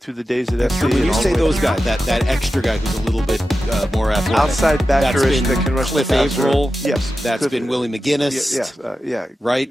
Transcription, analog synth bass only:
0.59 F#1
0.70 F#1
0.81 F#2
1.02 F#1
1.13 F#1
1.24 F#1
1.45 F#1
1.56 F#1
1.67 F#2
1.89 F#1
1.99 F#1
2.10 F#1
2.32 F#1
2.43 F#1
2.53 F#2
2.75 F#1
2.86 F#1
2.96 F#1
3.18 F#1
3.29 F#1
3.40 F#2
3.61 F#1
3.72 F#1
3.83 F#1
4.04 F#1
4.15 F#1
4.26 F#2
4.48 F#1
4.58 F#1
4.69 F#1
4.91 F#1
5.01 F#1
5.12 F#2
5.34 F#1
5.45 F#1
5.55 F#1

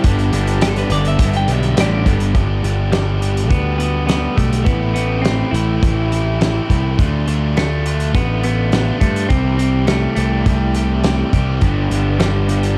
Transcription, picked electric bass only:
0.04 G1
0.32 G1
0.90 G1
1.19 G1
1.48 B1
1.77 A1
2.06 G1
2.35 G1
2.63 G1
3.50 D2
4.38 B1
4.66 A1
5.53 A1
5.83 A1
6.70 C2
6.99 D2
7.27 D2
8.15 A1
9.01 G2
9.30 C2
10.17 C2
10.46 C2
11.33 C2
11.62 G1
11.90 G1

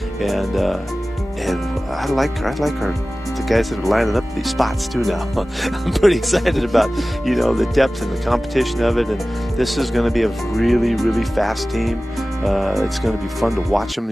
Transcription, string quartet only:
Already playing: D3 F3 C4 F4 A4
1.17 C3 D#3 G3 D#4 G4
3.55 D5
5.93 D3 F3 F4 A4
8.31 G4
10.69 C3 D#3 G3 D#4
13.07 F4

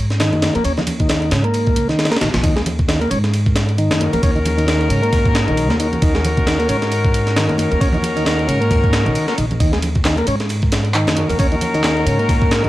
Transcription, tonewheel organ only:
0.20 D#3
0.55 A#3
0.65 C#4
0.78 D#3
1.00 D#3
1.10 D#3
1.32 C#3
1.44 A#3
1.89 D#3
2.11 A#3
2.21 D#3
2.43 D#3
2.56 G#3
2.88 D#3
3.01 A#3
3.11 C#4
3.78 D#3
4.13 A#3
4.23 C#4
4.35 D#3
4.57 D#3
4.67 D#3
4.89 C#3
5.03 A#3
5.47 D#3
5.70 A#3
5.80 D#3
6.02 D#3
6.15 G#3
6.47 D#3
6.59 A#3
6.69 C#4
7.36 D#3
7.71 A#3
7.81 C#4
7.94 D#3
8.16 D#3
8.25 D#3
8.48 C#3
8.61 A#3
9.06 D#3
9.28 A#3
9.38 D#3
9.60 D#3
9.73 G#3
10.05 D#3
10.18 A#3
10.28 C#4
10.95 D#3
11.30 A#3
11.39 C#4
11.52 D#3
11.75 D#3
11.84 D#3
12.07 C#3
12.19 A#3
12.64 D#3

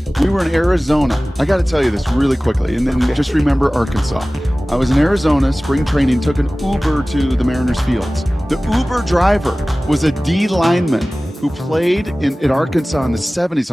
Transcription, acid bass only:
0.06 D2
0.16 C3
0.30 D2
0.53 D2
0.64 D2
0.77 A2
1.01 D2
1.12 C3
1.25 D2
1.49 D2
1.59 D2
1.72 A2
1.96 D2
2.07 C3
2.20 D2
2.44 D2
2.54 D2
2.68 A2
2.92 D2
3.02 C3
3.15 D2
3.39 D2
3.50 D2
3.63 A2
3.87 D2
3.97 C3
4.11 D2
4.34 D2
4.45 D2
4.58 A2
4.82 D2
4.92 C3
5.06 D2
5.30 D2
5.40 D2
5.53 A2
5.77 D2
5.88 C3
6.01 D2
6.25 D2
6.35 D2
6.49 A2
6.73 D2
6.83 C3
6.96 D2
7.20 D2
7.30 D2
7.44 A2
7.68 D2
7.78 C3
7.92 D2
8.15 D2
8.26 D2
8.39 A2
8.63 D2
8.73 C3
8.87 D2
9.11 D2
9.21 D2
9.34 A2
9.58 D2
9.69 C3
9.82 D2
10.06 D2
10.16 D2
10.30 A2
10.53 D2
10.64 C3
10.77 D2
11.01 D2
11.11 D2
11.25 A2
11.49 D2
11.59 C3
11.72 D2
11.96 D2
12.07 D2
12.20 A2
12.44 D2
12.54 C3
12.68 D2
12.91 D2
13.02 D2
13.15 A2

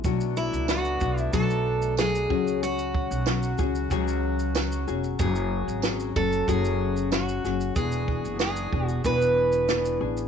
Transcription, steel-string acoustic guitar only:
0.37 E4
0.69 F#4
1.19 E4
1.33 A4
1.99 G#4
2.63 F#4
5.19 G#4
6.16 A4
6.49 G#4
7.12 F#4
7.76 G#4
8.41 G#4
8.87 F#4
9.06 B4

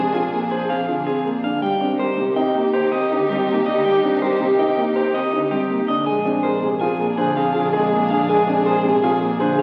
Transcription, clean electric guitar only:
0.14 G#5
0.51 G#4
0.70 F5
1.07 G#4
1.44 F5
1.62 G5
1.99 C5
2.36 G5
2.73 G4
2.92 D#5
3.29 G4
3.66 D#5
3.84 G5
4.22 C5
4.59 G5
4.96 G4
5.14 D#5
5.51 G4
5.88 D#5
6.06 G#5
6.43 C5
6.81 G#5
7.18 G#4
7.37 F5
7.73 G#4
8.10 F5
8.29 G#5
8.66 C5
9.03 G#5
9.40 G#4
9.59 F5

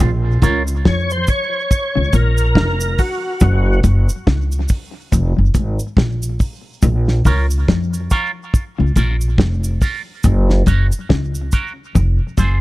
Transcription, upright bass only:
0.00 A#1
0.43 C#2
0.86 F2
1.97 C#2
2.14 A#1
2.56 F1
3.42 F#1
3.84 F#1
4.28 C#2
5.13 F1
5.38 F#1
5.55 G#1
5.97 A#1
6.83 A#1
7.26 C#2
7.69 F2
8.80 C#2
8.97 A#1
9.39 F1
10.25 F#1
10.67 F#1
11.11 C#2
11.96 F1
12.38 F#1

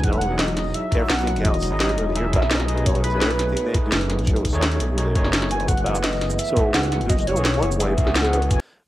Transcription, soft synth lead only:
0.04 F#5
0.11 E5
0.18 F#5
0.39 D#5
0.74 E5
1.10 F#5
1.45 D#5
1.62 D#5
2.16 E5
2.51 D#5
2.86 C#5
3.04 B4
5.51 G#5
5.68 F#5
6.04 D#5
6.39 E5
6.74 F#5
7.09 D#5
7.27 C#5
7.80 E5
8.15 F#5
8.51 G#5

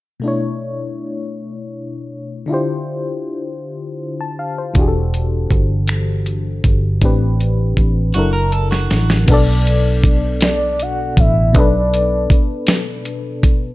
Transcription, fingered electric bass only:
4.76 E1
5.51 G1
6.65 G1
7.03 A1
7.78 A1
8.16 F#1
8.92 A1
9.29 B1
11.18 A1
11.55 B1
12.31 muted fingered electric bass stroke

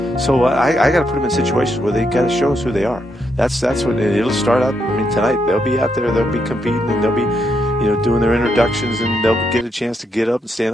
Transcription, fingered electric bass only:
0.14 C2
0.35 A#1
0.83 C#2
1.32 F2
1.53 G#1
1.91 B1
2.12 A#1
2.49 C#2
2.71 A#1
3.20 C2
3.69 C#2
3.91 A1
4.29 G#1
4.88 G#1
5.10 A#1
5.58 G#1
6.07 C2
6.27 D#2
6.66 A1
6.88 G#1
7.25 A#1
7.48 C2
7.96 G#1
8.07 C2
8.26 C#2
8.56 C2
8.66 G#1
9.04 G1
9.25 F#1

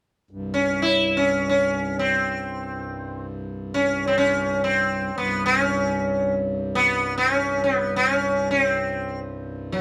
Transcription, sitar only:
0.54 C#4
0.82 E4
1.17 C#4
1.49 C#4
1.99 C4
3.74 C#4
4.07 C4
4.18 C#4
4.64 C4
5.18 B3
5.46 C#4
6.75 B3
7.18 C#4
7.64 B3
7.96 C#4
8.51 C#4
8.62 C4
9.72 F#3

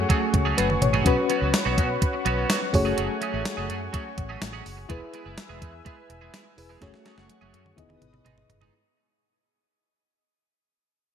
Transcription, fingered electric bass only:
0.34 C#2
0.58 F#1
0.82 A1
1.06 B1
1.42 C#2
1.66 B1
1.78 B2
2.26 B1
2.74 F#1
2.98 F#1
3.34 A1
3.58 F#1
3.70 F#2
4.18 A1
4.42 A1
4.66 F#1
4.90 E1
5.26 F#1
5.50 E1
5.62 E2
6.10 E1
6.58 E1
6.82 F#1
7.18 F#1
7.42 F#1
7.54 F#2
7.78 E1
8.02 G#1
8.26 G#1
8.50 F#1

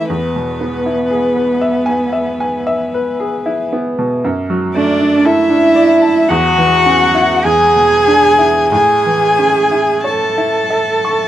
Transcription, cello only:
Already playing: E4
0.10 B3
4.75 D4
5.25 E4
6.29 F#4
7.45 G#4
8.73 G#4
10.05 A4

